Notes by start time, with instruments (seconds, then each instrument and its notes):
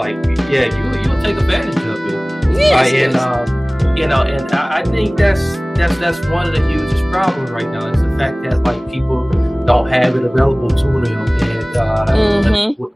Already playing: upright piano E3 G3 B3 D4 E4, ambient pad G4 D5 B5 E6
0.02 muted trumpet E4, closed hi-hat
0.24 kick, closed hi-hat
0.36 muted trumpet G4, snare, closed hi-hat
0.58 muted fingered electric bass stroke, closed hi-hat
0.71 fingered electric bass G1, closed hi-hat
0.93 closed hi-hat
1.03 upright piano E3 F3 B3, muted trumpet A4, kick, closed hi-hat
1.08 upright piano G3 D4 E4
1.27 closed hi-hat
1.39 kick, closed hi-hat
1.62 closed hi-hat
1.72 muted trumpet B4, closed hi-hat
1.77 snare
1.96 closed hi-hat
2.07 upright piano E3 G3 B3, closed hi-hat
2.11 upright piano D4 G4
2.29 closed hi-hat
2.42 fingered electric bass D2, upright piano E3 G3 A3, muted trumpet A4, ambient pad E5 C6 E6, kick, closed hi-hat
2.46 upright piano F3 C4 E4
2.78 closed hi-hat
3.00 closed hi-hat
3.11 muted trumpet G4, snare, closed hi-hat
3.34 muted fingered electric bass stroke, closed hi-hat
3.47 fingered electric bass C2, closed hi-hat
3.62 muted trumpet G4
3.69 muted trumpet F4, closed hi-hat
3.80 upright piano F3 G3 A3, kick, closed hi-hat
3.84 upright piano C4 E5
4.03 closed hi-hat
4.16 kick, closed hi-hat
4.39 closed hi-hat
4.49 closed hi-hat
4.53 snare
4.72 closed hi-hat
4.83 fingered electric bass B1, upright piano F3 G3 A3 C4, closed hi-hat
4.88 upright piano E4
5.06 closed hi-hat
5.16 fingered electric bass E1, upright piano E3 G3, muted trumpet F#4, ambient pad D5 B5 E6, kick, closed hi-hat
5.20 upright piano B3 D4 E4, muted trumpet G4
5.54 muted trumpet A4, closed hi-hat
5.75 kick, closed hi-hat
5.88 muted trumpet B4, snare, closed hi-hat
6.09 muted fingered electric bass stroke, closed hi-hat
6.23 fingered electric bass G1, muted trumpet C5, closed hi-hat
6.45 closed hi-hat
6.55 upright piano E3 G3 B3, muted trumpet D5, kick, closed hi-hat
6.59 upright piano D4 E4
6.79 closed hi-hat
6.90 kick, closed hi-hat
7.13 closed hi-hat
7.23 muted trumpet B4, closed hi-hat
7.28 snare
7.47 closed hi-hat
7.58 upright piano E3 G3 B3, muted trumpet A4, closed hi-hat
7.63 upright piano D4 G4
7.81 closed hi-hat
7.92 fingered electric bass D2, upright piano F3 G3 A3, muted trumpet G4, ambient pad E5 C6 E6, kick
7.96 upright piano C4 E4
8.51 kick
8.65 snare
8.86 muted fingered electric bass stroke
8.99 fingered electric bass C2
9.30 upright piano F3 G3 A3, kick
9.34 upright piano C4 E4
9.68 kick
10.04 snare
10.34 upright piano F3 G3 A3
10.38 fingered electric bass B1, upright piano C4 G4, kick
10.68 fingered electric bass E1, upright piano E3 G3 B3, muted trumpet B4, ambient pad D5 B5, kick, closed hi-hat
10.72 upright piano D4 E4
11.05 closed hi-hat
11.27 kick, closed hi-hat
11.39 snare, closed hi-hat
11.61 muted fingered electric bass stroke, closed hi-hat
11.74 fingered electric bass G1, closed hi-hat
11.96 closed hi-hat
12.07 upright piano E3 G3 B3, muted trumpet D5, kick, closed hi-hat
12.11 upright piano D4 D#4
12.19 upright piano E4
12.31 closed hi-hat
12.43 kick, closed hi-hat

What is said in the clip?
like, yeah, you you'll take advantage of it. Uh, Yes, and yes. um, you know, and I, I think that's that's that's one of the hugest problems right now is the fact that like people don't have it available to them, and uh, when Mhm.